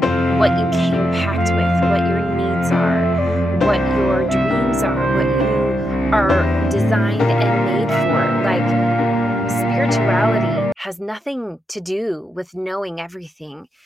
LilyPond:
<<
  \new Staff \with { instrumentName = "Soft synth lead" } { \time 4/4 \key f \major \tempo 4 = 67 f''8. e''8. f''4. e''8 d''8 | c''8. e''8. c''4. r4 | f''8. e''8. f''4. e''8. d''16 | }
  \new Staff \with { instrumentName = "Grand piano" } { \time 4/4 \key f \major <c' f' a' c''>4 <c' f' a' d''>4 <c' f' a' c''>4 <c' f' a' d''>4 | <d' e' g' c''>4 <d' e' g' bes'>4 <d' e' g' c''>4 <d' e' g' c''>4 | <bes d' g' bes'>4 <bes d' g' b' c''>4 <bes d' g' bes'>4 <bes d' g' bes'>4 | }
  \new Staff \with { instrumentName = "Grand piano" } { \clef bass \time 4/4 \key f \major c4. r2 r8 | g,4. r2 r8 | bes,4. r2 r8 | }
  \new Staff \with { instrumentName = "Ambient pad" } { \time 4/4 \key f \major << { <a f'>1 | <c' e'>1 | <bes g'>1 | } \\ { <c f>1 | <d g>1~ | <d g>1 | } >> }
  \new Staff \with { instrumentName = "Cello section" } { \clef bass \time 4/4 \key f \major f,8. f,16 f,4. f,4. | c,8. c,16 c,4. c,8 e,8 a,8 | bes,8. bes,16 bes,4. bes,4. | }
>>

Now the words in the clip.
what you came packed with, what your needs are, what your dreams are, what you are designed and made for. Like, spirituality has nothing to do with knowing everything.